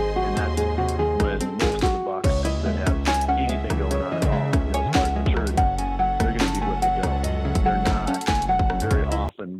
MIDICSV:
0, 0, Header, 1, 6, 480
1, 0, Start_track
1, 0, Key_signature, 4, "minor"
1, 0, Tempo, 416667
1, 661, Time_signature, 4, 2, 24, 8
1, 10701, End_track
2, 0, Start_track
2, 0, Title_t, "Nylon-string guitar"
2, 0, Program_c, 0, 24
2, 0, Note_on_c, 0, 68, 74
2, 154, Note_off_c, 0, 68, 0
2, 184, Note_on_c, 0, 66, 82
2, 634, Note_off_c, 0, 66, 0
2, 661, Note_on_c, 0, 68, 87
2, 873, Note_off_c, 0, 68, 0
2, 895, Note_on_c, 0, 66, 80
2, 1109, Note_off_c, 0, 66, 0
2, 1141, Note_on_c, 0, 68, 87
2, 1592, Note_off_c, 0, 68, 0
2, 1620, Note_on_c, 0, 69, 78
2, 1832, Note_off_c, 0, 69, 0
2, 1864, Note_on_c, 0, 68, 74
2, 2074, Note_off_c, 0, 68, 0
2, 2104, Note_on_c, 0, 66, 83
2, 2554, Note_off_c, 0, 66, 0
2, 2584, Note_on_c, 0, 73, 80
2, 2794, Note_off_c, 0, 73, 0
2, 2819, Note_on_c, 0, 75, 81
2, 3031, Note_off_c, 0, 75, 0
2, 3063, Note_on_c, 0, 76, 78
2, 3513, Note_off_c, 0, 76, 0
2, 3542, Note_on_c, 0, 80, 91
2, 3753, Note_off_c, 0, 80, 0
2, 3782, Note_on_c, 0, 78, 79
2, 3993, Note_off_c, 0, 78, 0
2, 4022, Note_on_c, 0, 76, 91
2, 4473, Note_off_c, 0, 76, 0
2, 4501, Note_on_c, 0, 73, 89
2, 4712, Note_off_c, 0, 73, 0
2, 4742, Note_on_c, 0, 75, 91
2, 4953, Note_off_c, 0, 75, 0
2, 4978, Note_on_c, 0, 76, 90
2, 5430, Note_off_c, 0, 76, 0
2, 5461, Note_on_c, 0, 80, 92
2, 5672, Note_off_c, 0, 80, 0
2, 5702, Note_on_c, 0, 78, 89
2, 5913, Note_off_c, 0, 78, 0
2, 5948, Note_on_c, 0, 76, 76
2, 6396, Note_off_c, 0, 76, 0
2, 6419, Note_on_c, 0, 78, 91
2, 6631, Note_off_c, 0, 78, 0
2, 6664, Note_on_c, 0, 80, 76
2, 6874, Note_off_c, 0, 80, 0
2, 6903, Note_on_c, 0, 78, 91
2, 7353, Note_off_c, 0, 78, 0
2, 7378, Note_on_c, 0, 81, 88
2, 7590, Note_off_c, 0, 81, 0
2, 7620, Note_on_c, 0, 80, 79
2, 7832, Note_off_c, 0, 80, 0
2, 7858, Note_on_c, 0, 78, 79
2, 8311, Note_off_c, 0, 78, 0
2, 8330, Note_on_c, 0, 75, 91
2, 8546, Note_off_c, 0, 75, 0
2, 8580, Note_on_c, 0, 76, 82
2, 8792, Note_off_c, 0, 76, 0
2, 8818, Note_on_c, 0, 78, 92
2, 9271, Note_off_c, 0, 78, 0
2, 9301, Note_on_c, 0, 81, 76
2, 9512, Note_off_c, 0, 81, 0
2, 9535, Note_on_c, 0, 80, 86
2, 9749, Note_off_c, 0, 80, 0
2, 9780, Note_on_c, 0, 78, 87
2, 10231, Note_off_c, 0, 78, 0
2, 10259, Note_on_c, 0, 73, 84
2, 10471, Note_off_c, 0, 73, 0
2, 10493, Note_on_c, 0, 75, 80
2, 10701, Note_off_c, 0, 75, 0
2, 10701, End_track
3, 0, Start_track
3, 0, Title_t, "String section"
3, 0, Program_c, 1, 48
3, 0, Note_on_c, 1, 68, 82
3, 0, Note_on_c, 1, 72, 76
3, 0, Note_on_c, 1, 75, 76
3, 0, Note_on_c, 1, 84, 89
3, 2068, Note_off_c, 1, 68, 0
3, 2068, Note_off_c, 1, 72, 0
3, 2068, Note_off_c, 1, 75, 0
3, 2068, Note_off_c, 1, 84, 0
3, 2579, Note_on_c, 1, 49, 83
3, 2579, Note_on_c, 1, 68, 78
3, 2580, Note_on_c, 1, 61, 76
3, 2580, Note_on_c, 1, 76, 90
3, 6382, Note_off_c, 1, 49, 0
3, 6382, Note_off_c, 1, 68, 0
3, 6382, Note_off_c, 1, 76, 0
3, 6421, Note_on_c, 1, 69, 78
3, 6422, Note_on_c, 1, 54, 83
3, 6422, Note_on_c, 1, 78, 90
3, 10215, Note_off_c, 1, 61, 0
3, 10223, Note_off_c, 1, 54, 0
3, 10223, Note_off_c, 1, 69, 0
3, 10223, Note_off_c, 1, 78, 0
3, 10262, Note_on_c, 1, 49, 83
3, 10262, Note_on_c, 1, 61, 78
3, 10262, Note_on_c, 1, 68, 77
3, 10262, Note_on_c, 1, 76, 90
3, 10701, Note_off_c, 1, 49, 0
3, 10701, Note_off_c, 1, 61, 0
3, 10701, Note_off_c, 1, 68, 0
3, 10701, Note_off_c, 1, 76, 0
3, 10701, End_track
4, 0, Start_track
4, 0, Title_t, "Synth pluck"
4, 0, Program_c, 2, 84
4, 659, Note_on_c, 2, 44, 89
4, 906, Note_on_c, 2, 48, 85
4, 1142, Note_on_c, 2, 51, 83
4, 1385, Note_on_c, 2, 56, 83
4, 1620, Note_on_c, 2, 60, 96
4, 1847, Note_off_c, 2, 56, 0
4, 1860, Note_off_c, 2, 44, 0
4, 1861, Note_on_c, 2, 56, 92
4, 2103, Note_off_c, 2, 48, 0
4, 2341, Note_off_c, 2, 51, 0
4, 2575, Note_on_c, 2, 49, 94
4, 2580, Note_off_c, 2, 60, 0
4, 2581, Note_off_c, 2, 56, 0
4, 2819, Note_on_c, 2, 64, 82
4, 3062, Note_on_c, 2, 56, 92
4, 3298, Note_on_c, 2, 61, 86
4, 3544, Note_on_c, 2, 73, 98
4, 3773, Note_off_c, 2, 61, 0
4, 3778, Note_off_c, 2, 49, 0
4, 3787, Note_on_c, 2, 61, 82
4, 4009, Note_off_c, 2, 56, 0
4, 4020, Note_off_c, 2, 64, 0
4, 4023, Note_on_c, 2, 56, 93
4, 4267, Note_on_c, 2, 52, 89
4, 4501, Note_on_c, 2, 49, 97
4, 4731, Note_off_c, 2, 52, 0
4, 4743, Note_off_c, 2, 73, 0
4, 4745, Note_on_c, 2, 52, 83
4, 4964, Note_off_c, 2, 56, 0
4, 4978, Note_on_c, 2, 56, 86
4, 4984, Note_off_c, 2, 61, 0
4, 5217, Note_on_c, 2, 61, 89
4, 5462, Note_on_c, 2, 73, 105
4, 5684, Note_off_c, 2, 61, 0
4, 5697, Note_on_c, 2, 61, 87
4, 5701, Note_off_c, 2, 49, 0
4, 5929, Note_off_c, 2, 56, 0
4, 5943, Note_off_c, 2, 52, 0
4, 5943, Note_on_c, 2, 56, 85
4, 6180, Note_on_c, 2, 52, 77
4, 6419, Note_off_c, 2, 61, 0
4, 6421, Note_off_c, 2, 52, 0
4, 6422, Note_off_c, 2, 56, 0
4, 6422, Note_off_c, 2, 73, 0
4, 6427, Note_on_c, 2, 42, 112
4, 6662, Note_on_c, 2, 49, 81
4, 6900, Note_on_c, 2, 54, 89
4, 7146, Note_on_c, 2, 57, 84
4, 7381, Note_on_c, 2, 61, 101
4, 7612, Note_off_c, 2, 57, 0
4, 7624, Note_off_c, 2, 42, 0
4, 7626, Note_on_c, 2, 57, 84
4, 7847, Note_off_c, 2, 54, 0
4, 7861, Note_on_c, 2, 54, 87
4, 7862, Note_off_c, 2, 49, 0
4, 8101, Note_on_c, 2, 49, 87
4, 8335, Note_on_c, 2, 42, 90
4, 8569, Note_off_c, 2, 49, 0
4, 8581, Note_off_c, 2, 61, 0
4, 8583, Note_on_c, 2, 49, 88
4, 8810, Note_off_c, 2, 54, 0
4, 8823, Note_off_c, 2, 57, 0
4, 8823, Note_on_c, 2, 54, 89
4, 9062, Note_on_c, 2, 57, 90
4, 9304, Note_on_c, 2, 61, 98
4, 9525, Note_off_c, 2, 57, 0
4, 9538, Note_off_c, 2, 42, 0
4, 9539, Note_on_c, 2, 57, 95
4, 9762, Note_off_c, 2, 54, 0
4, 9775, Note_on_c, 2, 54, 97
4, 9782, Note_off_c, 2, 49, 0
4, 10017, Note_on_c, 2, 49, 79
4, 10245, Note_off_c, 2, 49, 0
4, 10258, Note_off_c, 2, 54, 0
4, 10259, Note_on_c, 2, 49, 94
4, 10260, Note_off_c, 2, 57, 0
4, 10262, Note_off_c, 2, 61, 0
4, 10502, Note_on_c, 2, 64, 78
4, 10701, Note_off_c, 2, 49, 0
4, 10701, Note_off_c, 2, 64, 0
4, 10701, End_track
5, 0, Start_track
5, 0, Title_t, "808-style bass"
5, 0, Program_c, 3, 38
5, 0, Note_on_c, 3, 32, 107
5, 383, Note_off_c, 3, 32, 0
5, 421, Note_on_c, 3, 39, 105
5, 1343, Note_off_c, 3, 39, 0
5, 1381, Note_on_c, 3, 32, 102
5, 1612, Note_off_c, 3, 32, 0
5, 1862, Note_on_c, 3, 32, 101
5, 2092, Note_off_c, 3, 32, 0
5, 2581, Note_on_c, 3, 37, 112
5, 2942, Note_on_c, 3, 39, 104
5, 2959, Note_off_c, 3, 37, 0
5, 3283, Note_off_c, 3, 39, 0
5, 3302, Note_on_c, 3, 37, 104
5, 4223, Note_off_c, 3, 37, 0
5, 4262, Note_on_c, 3, 37, 104
5, 4607, Note_off_c, 3, 37, 0
5, 4862, Note_on_c, 3, 49, 100
5, 5207, Note_off_c, 3, 49, 0
5, 5222, Note_on_c, 3, 37, 107
5, 5582, Note_on_c, 3, 52, 102
5, 5599, Note_off_c, 3, 37, 0
5, 5696, Note_off_c, 3, 52, 0
5, 5702, Note_on_c, 3, 37, 109
5, 6047, Note_off_c, 3, 37, 0
5, 6061, Note_on_c, 3, 37, 104
5, 6407, Note_off_c, 3, 37, 0
5, 6422, Note_on_c, 3, 30, 117
5, 7113, Note_off_c, 3, 30, 0
5, 7142, Note_on_c, 3, 30, 103
5, 8063, Note_off_c, 3, 30, 0
5, 8102, Note_on_c, 3, 37, 105
5, 8678, Note_off_c, 3, 37, 0
5, 8701, Note_on_c, 3, 30, 102
5, 9047, Note_off_c, 3, 30, 0
5, 9062, Note_on_c, 3, 30, 101
5, 9292, Note_off_c, 3, 30, 0
5, 9542, Note_on_c, 3, 30, 109
5, 9781, Note_on_c, 3, 28, 101
5, 9798, Note_off_c, 3, 30, 0
5, 9895, Note_off_c, 3, 28, 0
5, 9900, Note_on_c, 3, 30, 109
5, 10141, Note_on_c, 3, 45, 102
5, 10158, Note_off_c, 3, 30, 0
5, 10255, Note_off_c, 3, 45, 0
5, 10261, Note_on_c, 3, 37, 111
5, 10622, Note_on_c, 3, 39, 104
5, 10639, Note_off_c, 3, 37, 0
5, 10701, Note_off_c, 3, 39, 0
5, 10701, End_track
6, 0, Start_track
6, 0, Title_t, "Drums"
6, 424, Note_on_c, 9, 42, 73
6, 539, Note_off_c, 9, 42, 0
6, 661, Note_on_c, 9, 42, 85
6, 776, Note_off_c, 9, 42, 0
6, 1020, Note_on_c, 9, 42, 84
6, 1136, Note_off_c, 9, 42, 0
6, 1381, Note_on_c, 9, 36, 98
6, 1381, Note_on_c, 9, 37, 96
6, 1382, Note_on_c, 9, 42, 84
6, 1496, Note_off_c, 9, 36, 0
6, 1496, Note_off_c, 9, 37, 0
6, 1497, Note_off_c, 9, 42, 0
6, 1620, Note_on_c, 9, 42, 90
6, 1735, Note_off_c, 9, 42, 0
6, 1852, Note_on_c, 9, 39, 90
6, 1861, Note_on_c, 9, 38, 116
6, 1862, Note_on_c, 9, 36, 97
6, 1967, Note_off_c, 9, 39, 0
6, 1976, Note_off_c, 9, 38, 0
6, 1977, Note_off_c, 9, 36, 0
6, 1981, Note_on_c, 9, 42, 45
6, 2061, Note_off_c, 9, 42, 0
6, 2061, Note_on_c, 9, 42, 59
6, 2100, Note_on_c, 9, 38, 93
6, 2101, Note_on_c, 9, 36, 111
6, 2141, Note_off_c, 9, 42, 0
6, 2141, Note_on_c, 9, 42, 76
6, 2215, Note_off_c, 9, 38, 0
6, 2216, Note_off_c, 9, 36, 0
6, 2256, Note_off_c, 9, 42, 0
6, 2581, Note_on_c, 9, 36, 125
6, 2581, Note_on_c, 9, 42, 89
6, 2581, Note_on_c, 9, 49, 107
6, 2696, Note_off_c, 9, 42, 0
6, 2696, Note_off_c, 9, 49, 0
6, 2697, Note_off_c, 9, 36, 0
6, 2823, Note_on_c, 9, 42, 79
6, 2938, Note_off_c, 9, 42, 0
6, 3301, Note_on_c, 9, 37, 99
6, 3302, Note_on_c, 9, 36, 102
6, 3302, Note_on_c, 9, 42, 87
6, 3416, Note_off_c, 9, 37, 0
6, 3417, Note_off_c, 9, 36, 0
6, 3417, Note_off_c, 9, 42, 0
6, 3532, Note_on_c, 9, 39, 94
6, 3541, Note_on_c, 9, 38, 114
6, 3541, Note_on_c, 9, 42, 51
6, 3622, Note_off_c, 9, 42, 0
6, 3622, Note_on_c, 9, 42, 72
6, 3647, Note_off_c, 9, 39, 0
6, 3656, Note_off_c, 9, 38, 0
6, 3702, Note_off_c, 9, 42, 0
6, 3702, Note_on_c, 9, 42, 89
6, 3817, Note_off_c, 9, 42, 0
6, 4020, Note_on_c, 9, 42, 76
6, 4136, Note_off_c, 9, 42, 0
6, 4262, Note_on_c, 9, 37, 104
6, 4264, Note_on_c, 9, 42, 73
6, 4377, Note_off_c, 9, 37, 0
6, 4379, Note_off_c, 9, 42, 0
6, 4502, Note_on_c, 9, 42, 91
6, 4618, Note_off_c, 9, 42, 0
6, 4861, Note_on_c, 9, 42, 85
6, 4862, Note_on_c, 9, 36, 96
6, 4977, Note_off_c, 9, 36, 0
6, 4977, Note_off_c, 9, 42, 0
6, 5221, Note_on_c, 9, 37, 98
6, 5222, Note_on_c, 9, 36, 100
6, 5222, Note_on_c, 9, 42, 84
6, 5336, Note_off_c, 9, 37, 0
6, 5337, Note_off_c, 9, 36, 0
6, 5337, Note_off_c, 9, 42, 0
6, 5460, Note_on_c, 9, 42, 84
6, 5575, Note_off_c, 9, 42, 0
6, 5693, Note_on_c, 9, 39, 97
6, 5702, Note_on_c, 9, 36, 97
6, 5702, Note_on_c, 9, 38, 120
6, 5808, Note_off_c, 9, 39, 0
6, 5817, Note_off_c, 9, 38, 0
6, 5818, Note_off_c, 9, 36, 0
6, 5821, Note_on_c, 9, 42, 82
6, 5936, Note_off_c, 9, 42, 0
6, 6061, Note_on_c, 9, 36, 102
6, 6177, Note_off_c, 9, 36, 0
6, 6182, Note_on_c, 9, 37, 104
6, 6297, Note_off_c, 9, 37, 0
6, 6302, Note_on_c, 9, 42, 83
6, 6417, Note_off_c, 9, 42, 0
6, 6422, Note_on_c, 9, 36, 126
6, 6422, Note_on_c, 9, 42, 89
6, 6537, Note_off_c, 9, 36, 0
6, 6537, Note_off_c, 9, 42, 0
6, 6664, Note_on_c, 9, 42, 78
6, 6779, Note_off_c, 9, 42, 0
6, 7142, Note_on_c, 9, 36, 98
6, 7142, Note_on_c, 9, 37, 103
6, 7143, Note_on_c, 9, 42, 85
6, 7257, Note_off_c, 9, 36, 0
6, 7257, Note_off_c, 9, 37, 0
6, 7258, Note_off_c, 9, 42, 0
6, 7373, Note_on_c, 9, 39, 92
6, 7382, Note_on_c, 9, 42, 54
6, 7383, Note_on_c, 9, 38, 110
6, 7463, Note_off_c, 9, 42, 0
6, 7463, Note_on_c, 9, 42, 69
6, 7489, Note_off_c, 9, 39, 0
6, 7498, Note_off_c, 9, 38, 0
6, 7542, Note_off_c, 9, 42, 0
6, 7542, Note_on_c, 9, 42, 93
6, 7658, Note_off_c, 9, 42, 0
6, 7861, Note_on_c, 9, 42, 77
6, 7976, Note_off_c, 9, 42, 0
6, 8102, Note_on_c, 9, 37, 102
6, 8104, Note_on_c, 9, 42, 76
6, 8217, Note_off_c, 9, 37, 0
6, 8219, Note_off_c, 9, 42, 0
6, 8341, Note_on_c, 9, 42, 89
6, 8456, Note_off_c, 9, 42, 0
6, 8700, Note_on_c, 9, 42, 84
6, 8701, Note_on_c, 9, 36, 96
6, 8815, Note_off_c, 9, 42, 0
6, 8817, Note_off_c, 9, 36, 0
6, 9060, Note_on_c, 9, 37, 101
6, 9060, Note_on_c, 9, 38, 72
6, 9061, Note_on_c, 9, 36, 100
6, 9061, Note_on_c, 9, 42, 83
6, 9175, Note_off_c, 9, 37, 0
6, 9175, Note_off_c, 9, 38, 0
6, 9176, Note_off_c, 9, 42, 0
6, 9177, Note_off_c, 9, 36, 0
6, 9301, Note_on_c, 9, 42, 70
6, 9380, Note_off_c, 9, 42, 0
6, 9380, Note_on_c, 9, 42, 72
6, 9460, Note_off_c, 9, 42, 0
6, 9460, Note_on_c, 9, 42, 73
6, 9532, Note_on_c, 9, 39, 92
6, 9541, Note_off_c, 9, 42, 0
6, 9541, Note_on_c, 9, 38, 117
6, 9541, Note_on_c, 9, 42, 74
6, 9542, Note_on_c, 9, 36, 101
6, 9621, Note_off_c, 9, 42, 0
6, 9621, Note_on_c, 9, 42, 76
6, 9647, Note_off_c, 9, 39, 0
6, 9656, Note_off_c, 9, 38, 0
6, 9657, Note_off_c, 9, 36, 0
6, 9700, Note_off_c, 9, 42, 0
6, 9700, Note_on_c, 9, 42, 77
6, 9816, Note_off_c, 9, 42, 0
6, 9901, Note_on_c, 9, 36, 101
6, 10016, Note_off_c, 9, 36, 0
6, 10021, Note_on_c, 9, 37, 103
6, 10136, Note_off_c, 9, 37, 0
6, 10140, Note_on_c, 9, 42, 83
6, 10256, Note_off_c, 9, 42, 0
6, 10260, Note_on_c, 9, 42, 88
6, 10261, Note_on_c, 9, 36, 124
6, 10376, Note_off_c, 9, 36, 0
6, 10376, Note_off_c, 9, 42, 0
6, 10502, Note_on_c, 9, 42, 78
6, 10617, Note_off_c, 9, 42, 0
6, 10701, End_track
0, 0, End_of_file